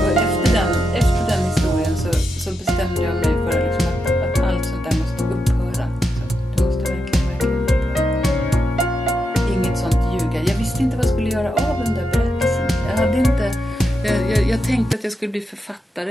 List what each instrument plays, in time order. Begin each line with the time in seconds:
Already playing: picked electric bass F1, french horn section F3 F4, upright piano G3 G#3 D#4 D#5
0.16 upright piano F4 F5, ride
0.45 picked electric bass F1, kick, snare, ride
0.73 picked electric bass F1, ride
1.01 picked electric bass F1, kick, ride
1.15 snare
1.29 picked electric bass F1, ride
1.56 picked electric bass F1, french horn section D#3 D#4, kick, snare, ride
1.71 floor tom
1.85 picked electric bass F1, ride
1.99 floor tom
2.13 picked electric bass F1, kick, closed hi-hat, crash
2.41 closed hi-hat
2.67 picked electric bass F1, upright piano F4 F5, kick, snare, closed hi-hat
2.96 picked electric bass F1, upright piano F3 G#3 C4, closed hi-hat
3.22 picked electric bass F1, upright piano A#3 A#4, kick, closed hi-hat
3.50 picked electric bass F1, upright piano C4 C5, closed hi-hat
3.79 picked electric bass F1, kick, snare, closed hi-hat
3.94 floor tom
4.06 picked electric bass F1, upright piano C4 C5, closed hi-hat, floor tom
4.34 picked electric bass A#1, upright piano F3 A#3 C#4 C#5, kick, closed hi-hat
4.63 closed hi-hat
4.91 picked electric bass A#1, kick, snare, closed hi-hat
5.18 picked electric bass A#1, upright piano F3 A#3 C#4, closed hi-hat
5.46 picked electric bass A#1, kick, closed hi-hat
5.74 picked electric bass A#1, closed hi-hat
6.02 picked electric bass A#1, kick, snare, closed hi-hat
6.16 floor tom
6.30 picked electric bass A#1, closed hi-hat, floor tom
6.57 picked electric bass C2, upright piano F3 G3 C4, kick, closed hi-hat
6.85 upright piano C4 C5, closed hi-hat
7.13 picked electric bass C2, kick, snare, closed hi-hat
7.40 picked electric bass C2, upright piano F3 G3 A#3 C4 A#4, closed hi-hat
7.68 picked electric bass C2, upright piano C4 C5, kick, closed hi-hat
7.95 picked electric bass C2, upright piano D#4 D#5, closed hi-hat
8.23 picked electric bass C2, upright piano C#4 C#5, kick, snare, closed hi-hat
8.39 floor tom
8.52 picked electric bass A#1, upright piano F3 A#3 C#4, kick, closed hi-hat, floor tom
8.78 upright piano F4 F5, closed hi-hat
9.06 upright piano F4 F5, closed hi-hat
9.34 picked electric bass A#1, upright piano A#3 A#4, kick, snare, closed hi-hat
9.63 picked electric bass A#1, upright piano F3 A#3 C#4, closed hi-hat, floor tom
9.92 picked electric bass A#1, kick, closed hi-hat
10.19 picked electric bass A#1, closed hi-hat
10.47 picked electric bass A#1, kick, snare, closed hi-hat
10.62 floor tom
10.74 picked electric bass A#1, closed hi-hat, floor tom
11.02 picked electric bass F1, upright piano F3 G#3 C4, kick, closed hi-hat
11.31 closed hi-hat
11.57 picked electric bass F1, upright piano F4 F5, kick, snare, closed hi-hat
11.86 picked electric bass F1, closed hi-hat
12.13 picked electric bass F1, upright piano A#3 A#4, kick, closed hi-hat
12.41 picked electric bass F1, upright piano C4 C5, closed hi-hat
12.69 picked electric bass F1, kick, snare, closed hi-hat
12.84 floor tom
12.97 picked electric bass F1, upright piano C4 C5, closed hi-hat, floor tom
13.24 picked electric bass A#1, upright piano C#4 C#5, kick, closed hi-hat
13.53 closed hi-hat
13.80 picked electric bass A#1, kick, snare, closed hi-hat
14.08 picked electric bass A#1, upright piano F3 A#3 C#4, closed hi-hat
14.35 picked electric bass A#1, kick, closed hi-hat
14.63 picked electric bass A#1, closed hi-hat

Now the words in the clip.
Och efter den, efter den historien så, så bestämde jag mig för liksom att, att allt sånt där måste upphöra. Liksom. Det måste verkligen, verkligen upphöra inget sånt ljuga. Jag visste inte vad jag skulle göra av de där berättelserna. Jag, hade inte, jag, jag, jag tänkte att jag skulle bli författare.